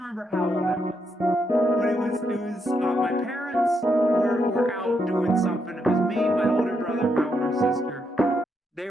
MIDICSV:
0, 0, Header, 1, 6, 480
1, 0, Start_track
1, 0, Key_signature, -6, "minor"
1, 0, Tempo, 582524
1, 271, Time_signature, 4, 2, 24, 8
1, 6955, End_track
2, 0, Start_track
2, 0, Title_t, "Soft synth lead"
2, 0, Program_c, 0, 80
2, 511, Note_on_c, 0, 78, 81
2, 600, Note_off_c, 0, 78, 0
2, 989, Note_on_c, 0, 77, 72
2, 1168, Note_off_c, 0, 77, 0
2, 1229, Note_on_c, 0, 75, 102
2, 1568, Note_off_c, 0, 75, 0
2, 2431, Note_on_c, 0, 78, 80
2, 2520, Note_off_c, 0, 78, 0
2, 2910, Note_on_c, 0, 77, 76
2, 3089, Note_off_c, 0, 77, 0
2, 3151, Note_on_c, 0, 75, 101
2, 3489, Note_off_c, 0, 75, 0
2, 3750, Note_on_c, 0, 71, 78
2, 3839, Note_off_c, 0, 71, 0
2, 3991, Note_on_c, 0, 70, 77
2, 4080, Note_off_c, 0, 70, 0
2, 4352, Note_on_c, 0, 78, 76
2, 4441, Note_off_c, 0, 78, 0
2, 4831, Note_on_c, 0, 77, 73
2, 5009, Note_off_c, 0, 77, 0
2, 5071, Note_on_c, 0, 75, 100
2, 5409, Note_off_c, 0, 75, 0
2, 6270, Note_on_c, 0, 78, 84
2, 6359, Note_off_c, 0, 78, 0
2, 6751, Note_on_c, 0, 77, 79
2, 6929, Note_off_c, 0, 77, 0
2, 6955, End_track
3, 0, Start_track
3, 0, Title_t, "Nylon-string guitar"
3, 0, Program_c, 1, 24
3, 4347, Note_on_c, 1, 54, 81
3, 4354, Note_on_c, 1, 58, 81
3, 4360, Note_on_c, 1, 65, 91
3, 4495, Note_off_c, 1, 54, 0
3, 4499, Note_off_c, 1, 58, 0
3, 4502, Note_off_c, 1, 65, 0
3, 4826, Note_on_c, 1, 54, 90
3, 4834, Note_on_c, 1, 58, 97
3, 4840, Note_on_c, 1, 65, 105
3, 4975, Note_off_c, 1, 54, 0
3, 4979, Note_off_c, 1, 58, 0
3, 4982, Note_off_c, 1, 65, 0
3, 5307, Note_on_c, 1, 59, 79
3, 5314, Note_on_c, 1, 63, 82
3, 5320, Note_on_c, 1, 70, 86
3, 5455, Note_off_c, 1, 59, 0
3, 5459, Note_off_c, 1, 63, 0
3, 5462, Note_off_c, 1, 70, 0
3, 5786, Note_on_c, 1, 59, 77
3, 5793, Note_on_c, 1, 63, 82
3, 5799, Note_on_c, 1, 70, 86
3, 5935, Note_off_c, 1, 59, 0
3, 5938, Note_off_c, 1, 63, 0
3, 5941, Note_off_c, 1, 70, 0
3, 6266, Note_on_c, 1, 61, 72
3, 6273, Note_on_c, 1, 66, 80
3, 6279, Note_on_c, 1, 71, 86
3, 6415, Note_off_c, 1, 61, 0
3, 6418, Note_off_c, 1, 66, 0
3, 6421, Note_off_c, 1, 71, 0
3, 6747, Note_on_c, 1, 61, 79
3, 6754, Note_on_c, 1, 66, 91
3, 6759, Note_on_c, 1, 71, 92
3, 6895, Note_off_c, 1, 61, 0
3, 6899, Note_off_c, 1, 66, 0
3, 6901, Note_off_c, 1, 71, 0
3, 6955, End_track
4, 0, Start_track
4, 0, Title_t, "Tonewheel organ"
4, 0, Program_c, 2, 16
4, 270, Note_on_c, 2, 54, 82
4, 273, Note_on_c, 2, 63, 78
4, 275, Note_on_c, 2, 65, 94
4, 602, Note_off_c, 2, 54, 0
4, 603, Note_off_c, 2, 63, 0
4, 604, Note_off_c, 2, 65, 0
4, 629, Note_on_c, 2, 54, 73
4, 632, Note_on_c, 2, 63, 67
4, 634, Note_on_c, 2, 65, 80
4, 743, Note_off_c, 2, 54, 0
4, 745, Note_off_c, 2, 63, 0
4, 746, Note_off_c, 2, 65, 0
4, 989, Note_on_c, 2, 54, 69
4, 991, Note_on_c, 2, 63, 63
4, 994, Note_on_c, 2, 65, 76
4, 1103, Note_off_c, 2, 54, 0
4, 1104, Note_off_c, 2, 63, 0
4, 1106, Note_off_c, 2, 65, 0
4, 1230, Note_on_c, 2, 58, 88
4, 1232, Note_on_c, 2, 59, 75
4, 1234, Note_on_c, 2, 68, 94
4, 1782, Note_off_c, 2, 58, 0
4, 1783, Note_off_c, 2, 59, 0
4, 1785, Note_off_c, 2, 68, 0
4, 1830, Note_on_c, 2, 58, 73
4, 1831, Note_on_c, 2, 59, 64
4, 1835, Note_on_c, 2, 68, 78
4, 1944, Note_off_c, 2, 58, 0
4, 1945, Note_off_c, 2, 59, 0
4, 1946, Note_off_c, 2, 68, 0
4, 2190, Note_on_c, 2, 59, 83
4, 2193, Note_on_c, 2, 61, 76
4, 2194, Note_on_c, 2, 66, 91
4, 2522, Note_off_c, 2, 59, 0
4, 2523, Note_off_c, 2, 61, 0
4, 2524, Note_off_c, 2, 66, 0
4, 2551, Note_on_c, 2, 59, 73
4, 2553, Note_on_c, 2, 61, 67
4, 2556, Note_on_c, 2, 66, 84
4, 2664, Note_off_c, 2, 59, 0
4, 2665, Note_off_c, 2, 61, 0
4, 2667, Note_off_c, 2, 66, 0
4, 2911, Note_on_c, 2, 59, 69
4, 2913, Note_on_c, 2, 61, 62
4, 2915, Note_on_c, 2, 66, 78
4, 3024, Note_off_c, 2, 59, 0
4, 3025, Note_off_c, 2, 61, 0
4, 3027, Note_off_c, 2, 66, 0
4, 3151, Note_on_c, 2, 58, 86
4, 3153, Note_on_c, 2, 59, 78
4, 3155, Note_on_c, 2, 68, 96
4, 3703, Note_off_c, 2, 58, 0
4, 3704, Note_off_c, 2, 59, 0
4, 3705, Note_off_c, 2, 68, 0
4, 3750, Note_on_c, 2, 58, 72
4, 3752, Note_on_c, 2, 59, 66
4, 3754, Note_on_c, 2, 68, 77
4, 3864, Note_off_c, 2, 58, 0
4, 3865, Note_off_c, 2, 59, 0
4, 3866, Note_off_c, 2, 68, 0
4, 4109, Note_on_c, 2, 54, 89
4, 4112, Note_on_c, 2, 63, 82
4, 4114, Note_on_c, 2, 65, 99
4, 4441, Note_off_c, 2, 54, 0
4, 4443, Note_off_c, 2, 63, 0
4, 4444, Note_off_c, 2, 65, 0
4, 4468, Note_on_c, 2, 54, 74
4, 4471, Note_on_c, 2, 63, 66
4, 4474, Note_on_c, 2, 65, 83
4, 4583, Note_off_c, 2, 54, 0
4, 4584, Note_off_c, 2, 63, 0
4, 4586, Note_off_c, 2, 65, 0
4, 4829, Note_on_c, 2, 54, 70
4, 4832, Note_on_c, 2, 63, 63
4, 4834, Note_on_c, 2, 65, 80
4, 4943, Note_off_c, 2, 54, 0
4, 4945, Note_off_c, 2, 63, 0
4, 4946, Note_off_c, 2, 65, 0
4, 5070, Note_on_c, 2, 58, 89
4, 5072, Note_on_c, 2, 59, 83
4, 5075, Note_on_c, 2, 68, 92
4, 5622, Note_off_c, 2, 58, 0
4, 5624, Note_off_c, 2, 59, 0
4, 5625, Note_off_c, 2, 68, 0
4, 5669, Note_on_c, 2, 58, 70
4, 5671, Note_on_c, 2, 59, 68
4, 5674, Note_on_c, 2, 68, 81
4, 5783, Note_off_c, 2, 58, 0
4, 5784, Note_off_c, 2, 59, 0
4, 5786, Note_off_c, 2, 68, 0
4, 6029, Note_on_c, 2, 59, 86
4, 6031, Note_on_c, 2, 61, 79
4, 6034, Note_on_c, 2, 66, 94
4, 6361, Note_off_c, 2, 59, 0
4, 6362, Note_off_c, 2, 61, 0
4, 6364, Note_off_c, 2, 66, 0
4, 6389, Note_on_c, 2, 59, 75
4, 6391, Note_on_c, 2, 61, 67
4, 6393, Note_on_c, 2, 66, 77
4, 6503, Note_off_c, 2, 59, 0
4, 6504, Note_off_c, 2, 61, 0
4, 6505, Note_off_c, 2, 66, 0
4, 6749, Note_on_c, 2, 59, 69
4, 6752, Note_on_c, 2, 61, 67
4, 6754, Note_on_c, 2, 66, 80
4, 6863, Note_off_c, 2, 59, 0
4, 6865, Note_off_c, 2, 61, 0
4, 6866, Note_off_c, 2, 66, 0
4, 6955, End_track
5, 0, Start_track
5, 0, Title_t, "Muted nylon-string guitar strokes"
5, 5187, Note_on_c, 9, 29, 41
5, 5270, Note_off_c, 9, 29, 0
5, 6955, End_track
6, 0, Start_track
6, 0, Title_t, "Drums"
6, 4829, Note_on_c, 9, 38, 107
6, 4831, Note_on_c, 9, 37, 90
6, 4912, Note_off_c, 9, 38, 0
6, 4914, Note_off_c, 9, 37, 0
6, 5430, Note_on_c, 9, 37, 92
6, 5513, Note_off_c, 9, 37, 0
6, 5914, Note_on_c, 9, 38, 111
6, 5916, Note_on_c, 9, 37, 86
6, 5996, Note_off_c, 9, 38, 0
6, 5998, Note_off_c, 9, 37, 0
6, 6749, Note_on_c, 9, 38, 116
6, 6751, Note_on_c, 9, 37, 89
6, 6832, Note_off_c, 9, 38, 0
6, 6834, Note_off_c, 9, 37, 0
6, 6955, End_track
0, 0, End_of_file